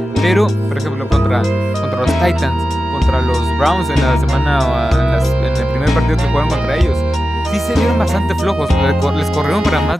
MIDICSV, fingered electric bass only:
0, 0, Header, 1, 2, 480
1, 0, Start_track
1, 0, Tempo, 631579
1, 850, Time_signature, 12, 3, 24, 8
1, 7549, End_track
2, 0, Start_track
2, 0, Title_t, "Fingered electric bass"
2, 0, Program_c, 0, 33
2, 0, Note_on_c, 0, 46, 75
2, 106, Note_off_c, 0, 46, 0
2, 124, Note_on_c, 0, 44, 87
2, 826, Note_off_c, 0, 44, 0
2, 849, Note_on_c, 0, 43, 83
2, 1549, Note_off_c, 0, 43, 0
2, 1568, Note_on_c, 0, 40, 90
2, 2268, Note_off_c, 0, 40, 0
2, 2292, Note_on_c, 0, 39, 81
2, 2990, Note_off_c, 0, 39, 0
2, 3005, Note_on_c, 0, 37, 91
2, 3706, Note_off_c, 0, 37, 0
2, 3733, Note_on_c, 0, 36, 83
2, 4430, Note_off_c, 0, 36, 0
2, 4448, Note_on_c, 0, 34, 88
2, 5147, Note_off_c, 0, 34, 0
2, 5177, Note_on_c, 0, 39, 82
2, 5872, Note_off_c, 0, 39, 0
2, 5891, Note_on_c, 0, 40, 93
2, 6588, Note_off_c, 0, 40, 0
2, 6611, Note_on_c, 0, 41, 85
2, 7308, Note_off_c, 0, 41, 0
2, 7334, Note_on_c, 0, 39, 89
2, 7549, Note_off_c, 0, 39, 0
2, 7549, End_track
0, 0, End_of_file